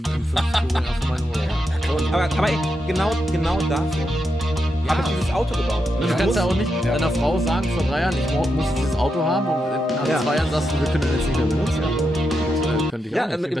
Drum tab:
CC |----------------|----------------|----------------|----------------|
HH |x-xxx-xxx-xxx-xx|x-xxx-xxx-xxx-xx|x-xxx-xxx-xxx-xx|x-xxx-xx--------|
SD |----------------|----------------|----------------|-------------ooo|
BD |----------------|----------------|o-------o-------|o------o--------|

CC |x---------------|
HH |x-xxx-xxx-xxx-xx|
SD |----o-------o---|
BD |o-------o-------|